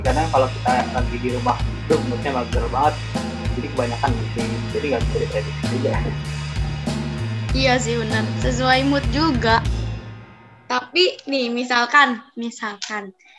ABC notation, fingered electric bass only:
X:1
M:4/4
L:1/8
Q:1/4=97
K:Ddor
V:1 name="Fingered electric bass" clef=bass
A,,, A,,, E,, A,,, A,,, A,,, A,,, E,, | A,,, A,,, E,, A,,, A,,, A,,, A,,, E,, | D,, D,, A,, D,, D,, D,, D,, A,, | D,, D,, A,, D,, D,, D,, D,, A,,, |
z8 |]